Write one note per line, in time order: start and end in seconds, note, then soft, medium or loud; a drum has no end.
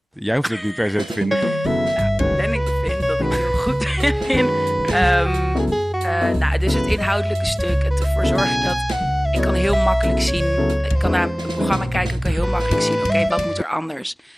0.99 snare medium
1.10 snare medium
1.21 high tom medium
1.31 1.68 C#5 medium
1.31 high tom medium
1.42 mid tom medium
1.64 1.96 F#1 medium
1.64 1.84 C#3 medium
1.64 1.84 F#3 medium
1.64 1.84 B3 medium
1.64 1.84 E4 medium
1.64 1.84 A4 medium
1.64 2.19 E5 loud
1.64 open hi-hat soft
1.85 snare soft
1.98 2.29 G1 medium
1.98 closed hi-hat soft
2.19 2.31 D#3 medium
2.19 2.31 G#3 soft
2.19 2.31 C#4 soft
2.19 2.31 F#4 soft
2.19 2.32 B4 medium
2.19 2.57 C#5 medium
2.19 kick medium
2.19 ride medium
2.31 2.82 C#2 medium
2.55 2.88 B4 medium
2.66 cross-stick soft
2.66 closed hi-hat soft
2.86 3.00 C#5 medium
2.86 muted upright bass stroke soft
2.86 kick soft
2.86 open hi-hat soft
3.00 3.63 B1 medium
3.00 3.24 C#5 medium
3.00 open hi-hat soft
3.19 3.31 D#3 medium
3.19 3.31 G#3 soft
3.19 3.32 C#4 soft
3.19 3.32 F#4 medium
3.19 3.32 B4 medium
3.19 3.88 B4 medium
3.33 closed hi-hat soft
3.54 kick soft
3.54 open hi-hat soft
3.66 4.17 C#2 medium
3.66 open hi-hat soft
3.97 4.04 F#4 medium
3.97 cross-stick medium
3.97 closed hi-hat soft
4.03 4.35 G#4 medium
4.20 muted upright bass stroke soft
4.20 snare soft
4.33 4.75 F#2 medium
4.33 4.83 D#3 medium
4.33 4.84 G#3 soft
4.33 4.84 C#4 soft
4.33 4.84 F#4 soft
4.33 4.84 B4 medium
4.33 open hi-hat soft
4.37 4.93 B4 medium
4.67 closed hi-hat soft
4.78 4.88 G#2 medium
4.88 5.00 G2 medium
4.88 5.27 G#4 medium
4.88 snare medium
4.88 ride medium
5.01 5.64 C#2 medium
5.26 5.57 F#4 medium
5.34 cross-stick soft
5.34 closed hi-hat soft
5.55 5.66 C#3 medium
5.55 5.66 F#3 medium
5.55 5.66 B3 medium
5.55 5.66 E4 medium
5.55 5.67 A4 medium
5.55 snare soft
5.60 5.64 G#4 medium
5.67 6.31 F#2 medium
5.67 open hi-hat soft
5.72 5.89 G#4 medium
5.93 6.26 F#4 medium
6.01 closed hi-hat soft
6.21 6.33 F#3 medium
6.21 6.33 B3 medium
6.21 6.33 E4 medium
6.21 6.33 A4 medium
6.21 6.33 D#5 medium
6.21 open hi-hat soft
6.34 6.76 C#2 medium
6.34 open hi-hat soft
6.66 6.85 C#3 medium
6.66 6.86 F#3 soft
6.66 6.86 B3 medium
6.66 6.86 E4 soft
6.66 6.86 A4 medium
6.66 cross-stick soft
6.66 closed hi-hat soft
6.74 6.97 B4 medium
6.79 6.89 F#2 soft
6.88 7.00 E2 medium
6.88 kick soft
6.88 open hi-hat soft
6.98 7.43 F#2 medium
6.98 7.07 D#5 medium
6.98 open hi-hat soft
7.05 7.57 E5 medium
7.35 closed hi-hat soft
7.46 7.57 G#2 medium
7.55 7.68 E2 medium
7.55 7.88 C#5 medium
7.55 open hi-hat soft
7.68 8.32 C#2 medium
7.68 open hi-hat soft
7.91 8.06 B4 medium
8.01 8.37 E5 medium
8.01 cross-stick medium
8.01 closed hi-hat soft
8.23 8.66 C#3 medium
8.23 8.66 F#3 medium
8.23 8.66 B3 medium
8.23 8.66 E4 soft
8.23 8.67 A4 medium
8.35 8.99 B1 medium
8.35 8.94 G#5 loud
8.35 open hi-hat soft
8.69 closed hi-hat soft
8.89 9.27 F#5 medium
8.89 snare medium
8.89 ride medium
9.01 9.65 C#2 medium
9.25 9.41 E5 medium
9.36 9.54 F#3 medium
9.36 9.55 B3 medium
9.36 9.55 E4 soft
9.36 9.55 A4 soft
9.36 9.71 C#5 medium
9.36 9.55 D#5 medium
9.36 cross-stick soft
9.36 closed hi-hat soft
9.57 open hi-hat soft
9.69 10.33 B1 medium
9.69 10.22 E5 medium
9.69 open hi-hat soft
10.03 10.22 C#3 medium
10.03 10.22 F#3 soft
10.03 10.22 B3 soft
10.03 10.23 E4 soft
10.03 10.23 A4 medium
10.03 closed hi-hat soft
10.23 open hi-hat soft
10.27 10.38 C#5 medium
10.35 11.00 C#2 medium
10.35 open hi-hat soft
10.40 10.97 C#5 medium
10.57 10.69 C#3 medium
10.57 10.69 F#3 medium
10.57 10.70 B3 medium
10.57 10.69 E4 medium
10.57 10.69 A4 medium
10.69 cross-stick medium
10.69 closed hi-hat soft
10.90 kick medium
10.90 ride medium
10.95 12.07 C5 medium
11.04 11.68 E2 medium
11.04 11.23 G#3 medium
11.04 11.23 C4 medium
11.04 11.23 D4 medium
11.04 11.23 E4 medium
11.04 11.23 B4 medium
11.38 snare soft
11.49 snare soft
11.58 11.70 G#3 medium
11.58 11.70 C4 medium
11.58 11.70 D4 soft
11.58 11.70 E4 medium
11.58 11.70 B4 medium
11.58 high tom medium
11.71 12.21 B1 medium
11.71 snare medium
11.82 floor tom medium
11.94 floor tom medium
12.04 snare soft
12.25 12.36 A#1 medium
12.25 kick medium
12.25 crash medium
12.37 12.70 A1 medium
12.43 13.12 B4 loud
12.59 snare soft
12.71 13.04 A2 medium
12.71 12.91 E3 medium
12.71 12.90 A3 soft
12.71 12.91 D4 soft
12.71 12.91 G4 medium
12.71 12.91 B4 medium
12.71 hi-hat pedal medium
12.71 ride medium
12.92 ride soft
13.04 13.24 G2 medium
13.04 ride medium
13.10 13.29 E5 loud
13.25 muted upright bass stroke soft
13.30 13.60 D5 medium
13.37 13.62 F#2 medium
13.37 hi-hat pedal soft
13.37 ride medium